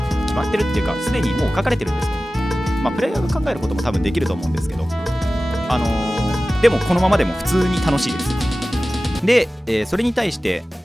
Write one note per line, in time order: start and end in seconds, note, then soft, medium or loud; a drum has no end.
0.00 0.61 G#4 loud
0.11 0.48 C#2 loud
0.11 0.56 E3 medium
0.11 0.56 G#3 medium
0.11 0.56 B3 medium
0.11 0.56 D#4 loud
0.11 kick loud
0.11 shaker medium
0.43 cross-stick medium
0.43 shaker soft
0.59 0.84 C#2 medium
0.59 0.83 E3 medium
0.59 0.83 G#3 medium
0.59 0.83 B3 medium
0.59 0.83 D#4 medium
0.59 1.23 B4 loud
0.59 shaker medium
0.74 kick medium
0.74 shaker medium
1.06 1.31 B1 medium
1.06 1.30 E3 medium
1.06 1.31 G#3 medium
1.06 1.31 B3 medium
1.06 1.31 D#4 medium
1.06 cross-stick medium
1.06 shaker medium
1.23 1.58 B4 loud
1.23 cross-stick medium
1.23 shaker medium
1.38 1.76 G#1 medium
1.38 kick loud
1.38 shaker medium
1.70 cross-stick medium
1.70 shaker medium
1.87 1.99 C#2 medium
1.87 2.36 G#4 loud
1.87 shaker medium
2.02 kick medium
2.02 cross-stick medium
2.02 shaker medium
2.34 2.59 B1 medium
2.34 2.64 F#3 medium
2.34 2.64 A3 medium
2.34 2.64 C#4 medium
2.34 2.64 E4 loud
2.34 2.98 A4 medium
2.34 shaker soft
2.51 cross-stick loud
2.51 shaker medium
2.66 3.11 F#3 medium
2.66 3.11 A3 medium
2.66 3.11 C#4 medium
2.66 3.11 E4 loud
2.66 kick loud
2.66 shaker medium
2.98 cross-stick medium
2.98 shaker soft
3.15 3.39 B1 loud
3.15 3.38 F#3 medium
3.15 3.38 A3 medium
3.15 3.38 C#4 medium
3.15 3.38 E4 medium
3.15 shaker medium
3.29 kick medium
3.29 shaker medium
3.62 3.87 C#2 medium
3.62 3.86 F#3 medium
3.62 3.86 A3 medium
3.62 3.86 C#4 medium
3.62 3.86 E4 medium
3.62 shaker soft
3.79 cross-stick medium
3.79 shaker medium
3.94 4.31 E2 loud
3.94 5.12 F#3 medium
3.94 5.12 G#3 medium
3.94 5.12 B3 medium
3.94 5.12 D#4 loud
3.94 kick loud
3.94 shaker medium
4.26 cross-stick medium
4.26 shaker medium
4.43 4.67 D#2 medium
4.43 shaker medium
4.57 kick medium
4.57 cross-stick medium
4.57 shaker medium
4.75 4.99 E2 medium
4.90 5.05 E4 medium
4.90 shaker soft
5.06 5.18 B1 medium
5.06 5.72 E4 loud
5.06 cross-stick loud
5.06 shaker medium
5.22 5.59 C#2 loud
5.22 5.66 E3 medium
5.22 5.66 G#3 medium
5.22 5.66 B3 medium
5.22 5.66 D#5 loud
5.22 kick loud
5.22 shaker medium
5.54 cross-stick medium
5.54 shaker soft
5.70 5.95 C#2 loud
5.70 5.93 E3 medium
5.70 5.93 G#3 medium
5.70 5.93 B3 medium
5.70 5.94 D#4 medium
5.70 6.51 G#4 loud
5.70 shaker medium
5.85 kick medium
5.85 shaker medium
6.17 6.42 B1 medium
6.17 6.41 E3 medium
6.17 6.41 G#3 medium
6.17 6.41 B3 medium
6.17 6.42 D#4 medium
6.17 cross-stick medium
6.17 shaker medium
6.34 cross-stick medium
6.34 shaker medium
6.49 6.87 G#1 medium
6.49 6.99 F#4 loud
6.49 kick loud
6.49 shaker medium
6.81 cross-stick medium
6.81 shaker medium
6.98 7.10 C#2 medium
6.98 7.47 E4 medium
6.98 shaker medium
7.12 kick medium
7.12 cross-stick medium
7.12 shaker medium
7.45 7.69 B1 loud
7.45 7.74 F#3 medium
7.45 7.74 A3 medium
7.45 7.75 C#4 medium
7.45 7.75 E4 loud
7.45 8.08 F#4 loud
7.45 shaker soft
7.61 cross-stick loud
7.61 shaker medium
7.77 8.21 F#3 medium
7.77 8.21 A3 medium
7.77 8.22 C#4 medium
7.77 8.22 E4 loud
7.77 kick loud
7.77 snare medium
7.77 shaker medium
7.88 snare medium
7.98 snare medium
8.09 8.27 F#4 medium
8.09 snare medium
8.09 shaker soft
8.19 snare medium
8.25 8.50 B1 medium
8.25 8.48 F#3 medium
8.25 8.48 A3 medium
8.25 8.49 C#4 medium
8.25 8.49 E4 medium
8.25 8.42 G#4 medium
8.25 shaker medium
8.30 snare medium
8.40 8.72 F#4 medium
8.40 kick medium
8.40 snare medium
8.40 shaker medium
8.51 snare medium
8.62 snare medium
8.72 8.97 C#2 medium
8.72 8.96 F#3 medium
8.72 8.96 A3 medium
8.72 8.97 C#4 medium
8.72 8.97 E4 medium
8.72 9.19 G#4 medium
8.72 snare medium
8.72 shaker soft
8.83 snare medium
8.89 shaker medium
8.94 snare medium
9.04 9.18 E2 loud
9.04 9.19 F#3 medium
9.04 9.19 G#3 medium
9.04 9.19 B3 medium
9.04 9.19 D#4 loud
9.04 kick loud
9.04 snare medium
9.04 shaker medium
9.15 snare medium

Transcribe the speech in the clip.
決まってるっていうかすでにもう書かれてるんですね。まあプレイヤーが考えることも多分できると思うんですけどあのーでもこのままでも普通に楽しいです。で、えーそれに対して